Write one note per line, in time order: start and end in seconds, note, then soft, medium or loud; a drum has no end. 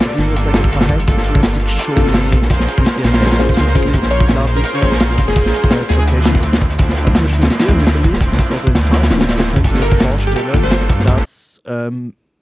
0.00 0.16 A#3 medium
0.00 0.16 D4 medium
0.00 0.16 F4 medium
0.00 0.16 G4 medium
0.00 0.16 A4 medium
0.00 0.18 D5 loud
0.00 snare loud
0.10 snare medium
0.18 0.70 G1 loud
0.18 1.05 A#3 medium
0.18 1.05 D4 medium
0.18 1.05 F4 medium
0.18 1.05 G4 medium
0.18 1.05 A4 loud
0.18 snare soft
0.18 closed hi-hat medium
0.36 closed hi-hat medium
0.53 0.63 A#3 medium
0.53 0.63 D4 medium
0.53 0.63 F4 medium
0.53 0.63 A4 loud
0.53 snare loud
0.53 closed hi-hat medium
0.64 kick loud
0.71 1.06 G1 loud
0.71 closed hi-hat medium
0.81 snare loud
0.81 closed hi-hat medium
0.89 kick medium
1.00 closed hi-hat medium
1.07 1.78 G1 loud
1.07 1.59 A#3 medium
1.07 1.59 D4 medium
1.07 1.59 F4 medium
1.07 1.59 G4 medium
1.07 1.59 A4 medium
1.07 kick loud
1.07 closed hi-hat medium
1.17 snare medium
1.25 closed hi-hat medium
1.35 kick loud
1.43 snare loud
1.43 closed hi-hat medium
1.53 snare soft
1.60 2.48 A#3 medium
1.60 2.48 D4 medium
1.60 2.48 F4 medium
1.60 2.48 G4 medium
1.60 2.48 A4 loud
1.60 closed hi-hat medium
1.79 closed hi-hat medium
1.96 2.34 G1 medium
1.96 2.06 A#3 medium
1.96 2.06 D4 medium
1.96 2.06 F4 medium
1.96 2.06 A4 medium
1.96 kick loud
1.96 closed hi-hat medium
2.06 snare medium
2.13 snare loud
2.13 closed hi-hat medium
2.24 snare medium
2.32 2.58 A#1 medium
2.32 kick loud
2.32 closed hi-hat medium
2.42 snare medium
2.50 3.02 C#4 medium
2.50 3.02 F4 medium
2.50 3.02 G#4 medium
2.50 3.02 A#4 medium
2.50 3.02 C5 medium
2.50 kick loud
2.50 closed hi-hat medium
2.60 2.67 A#1 medium
2.60 snare medium
2.68 closed hi-hat medium
2.78 kick loud
2.86 snare loud
2.86 closed hi-hat medium
2.96 snare medium
3.04 3.56 A#1 loud
3.04 3.47 C#4 medium
3.04 3.47 F4 medium
3.04 3.47 G#4 medium
3.04 3.47 A#4 medium
3.04 3.47 C5 loud
3.04 snare loud
3.04 closed hi-hat medium
3.14 snare loud
3.14 closed hi-hat medium
3.22 snare medium
3.22 closed hi-hat medium
3.26 snare medium
3.26 closed hi-hat medium
3.32 snare loud
3.32 closed hi-hat medium
3.39 3.53 C#4 medium
3.39 3.53 F4 medium
3.39 3.53 G#4 medium
3.39 3.53 C5 medium
3.39 snare loud
3.39 closed hi-hat medium
3.49 3.91 C#4 medium
3.49 3.91 F4 medium
3.49 3.91 G#4 medium
3.49 3.91 A#4 medium
3.49 3.91 C5 medium
3.49 kick loud
3.57 3.77 C#2 medium
3.57 snare loud
3.57 closed hi-hat medium
3.67 snare soft
3.75 3.84 F1 medium
3.75 3.84 C#4 medium
3.75 3.84 F4 medium
3.75 3.84 G#4 medium
3.75 3.84 C5 medium
3.75 kick loud
3.75 closed hi-hat medium
3.85 3.92 A#1 medium
3.85 snare soft
3.93 4.63 A#1 medium
3.93 4.45 C#4 medium
3.93 4.45 F4 medium
3.93 4.45 G#4 medium
3.93 4.45 A#4 medium
3.93 4.45 C5 medium
3.93 kick loud
3.93 closed hi-hat medium
4.02 snare medium
4.10 4.33 C#5 medium
4.10 closed hi-hat medium
4.20 kick medium
4.28 snare loud
4.28 closed hi-hat medium
4.39 snare medium
4.47 5.34 C#4 medium
4.47 5.34 F4 medium
4.47 5.34 G#4 medium
4.47 5.34 A#4 medium
4.47 5.34 C5 loud
4.47 closed hi-hat medium
4.56 4.62 A#4 medium
4.63 4.71 A#4 medium
4.63 closed hi-hat medium
4.75 4.80 C#5 medium
4.82 5.20 A#1 medium
4.82 4.91 C#4 medium
4.82 4.91 F4 medium
4.82 4.91 G#4 medium
4.82 4.91 C5 medium
4.82 4.89 C#5 medium
4.82 kick medium
4.82 closed hi-hat medium
4.92 snare medium
5.00 snare loud
5.00 closed hi-hat medium
5.10 snare medium
5.18 5.47 F1 medium
5.18 kick medium
5.18 closed hi-hat medium
5.28 5.77 G#4 loud
5.28 snare medium
5.36 5.87 C#4 medium
5.36 5.87 F4 medium
5.36 5.87 G#4 medium
5.36 5.87 A#4 medium
5.36 5.87 C5 medium
5.36 kick loud
5.36 closed hi-hat medium
5.46 5.53 A#1 medium
5.46 snare medium
5.54 closed hi-hat medium
5.64 kick loud
5.71 snare loud
5.71 closed hi-hat medium
5.81 snare medium
5.89 6.42 D2 loud
5.89 6.77 F3 medium
5.89 6.77 A3 medium
5.89 6.77 C4 medium
5.89 6.77 D4 medium
5.89 6.77 E4 loud
5.89 5.95 G#4 medium
5.89 snare medium
5.89 closed hi-hat medium
5.99 6.04 G#4 medium
6.07 closed hi-hat medium
6.25 6.34 F3 medium
6.25 6.34 A3 medium
6.25 6.34 C4 medium
6.25 6.34 E4 medium
6.25 snare loud
6.25 closed hi-hat medium
6.35 kick loud
6.43 6.77 D2 loud
6.43 closed hi-hat medium
6.53 snare loud
6.53 closed hi-hat medium
6.61 kick medium
6.70 closed hi-hat medium
6.78 7.49 D2 medium
6.78 7.30 F3 medium
6.78 7.30 A3 medium
6.78 7.30 C4 medium
6.78 7.30 D4 medium
6.78 7.30 E4 medium
6.78 kick loud
6.78 closed hi-hat medium
6.89 snare medium
6.97 closed hi-hat medium
7.07 kick loud
7.15 snare loud
7.15 closed hi-hat medium
7.24 snare medium
7.32 8.20 F3 medium
7.32 8.20 A3 medium
7.32 8.20 C4 medium
7.32 8.20 D4 medium
7.32 8.20 E4 loud
7.32 closed hi-hat medium
7.42 snare loud
7.42 closed hi-hat medium
7.50 snare loud
7.50 closed hi-hat medium
7.59 snare loud
7.59 closed hi-hat medium
7.68 8.06 D2 medium
7.68 7.77 F3 medium
7.68 7.77 A3 medium
7.68 7.77 C4 medium
7.68 7.77 E4 loud
7.68 kick medium
7.68 closed hi-hat medium
7.78 snare medium
7.86 snare loud
7.86 closed hi-hat medium
7.95 snare medium
8.03 8.33 D1 medium
8.03 kick loud
8.03 closed hi-hat medium
8.13 snare medium
8.21 8.73 F3 medium
8.21 8.73 A3 medium
8.21 8.73 C4 medium
8.21 8.73 D4 medium
8.21 8.73 E4 medium
8.21 kick loud
8.21 closed hi-hat medium
8.31 8.39 D2 medium
8.31 snare medium
8.39 kick medium
8.39 closed hi-hat medium
8.50 snare soft
8.57 closed hi-hat medium
8.67 kick medium
8.75 9.12 D2 loud
8.75 9.19 F3 medium
8.75 9.18 A3 medium
8.75 9.18 C4 medium
8.75 9.19 D4 medium
8.75 9.18 E4 loud
8.75 snare loud
8.75 closed hi-hat medium
8.85 snare soft
8.92 snare loud
8.92 closed hi-hat medium
9.03 snare loud
9.03 closed hi-hat medium
9.10 9.58 D1 medium
9.10 9.20 F3 medium
9.10 9.20 A3 medium
9.10 9.20 C4 medium
9.10 9.20 E4 medium
9.10 snare loud
9.10 closed hi-hat medium
9.20 9.62 F3 medium
9.20 9.62 A3 medium
9.20 9.62 C4 medium
9.20 9.62 D4 medium
9.20 9.62 E4 medium
9.20 snare loud
9.20 closed hi-hat medium
9.29 snare loud
9.29 closed hi-hat medium
9.38 snare loud
9.38 closed hi-hat medium
9.47 snare medium
9.56 9.64 G2 medium
9.56 kick medium
9.56 closed hi-hat medium
9.64 10.34 G1 medium
9.64 10.16 A#3 medium
9.64 10.16 D4 medium
9.64 10.16 F4 medium
9.64 10.16 G4 medium
9.64 10.16 A4 medium
9.64 kick loud
9.64 closed hi-hat medium
9.74 snare medium
9.82 10.04 A#4 medium
9.82 closed hi-hat medium
9.92 kick medium
10.00 snare loud
10.00 closed hi-hat medium
10.09 snare soft
10.18 11.05 A#3 medium
10.18 11.05 D4 medium
10.18 11.05 F4 medium
10.18 11.05 G4 medium
10.18 11.05 A4 loud
10.18 closed hi-hat medium
10.27 10.33 G4 medium
10.36 10.42 G4 medium
10.36 closed hi-hat medium
10.53 10.91 G1 medium
10.53 10.63 A#3 medium
10.53 10.63 D4 medium
10.53 10.63 F4 medium
10.53 10.63 A4 loud
10.53 kick loud
10.53 closed hi-hat medium
10.63 10.84 C5 medium
10.63 snare medium
10.71 snare loud
10.71 closed hi-hat medium
10.81 snare medium
10.89 11.19 G2 medium
10.89 kick medium
10.89 closed hi-hat medium
10.99 snare medium
11.07 11.26 A#3 medium
11.07 11.26 D4 medium
11.07 11.26 F4 medium
11.07 11.26 G4 medium
11.07 11.26 A4 medium
11.07 kick loud
11.07 closed hi-hat medium
11.16 11.24 G1 medium
11.16 snare medium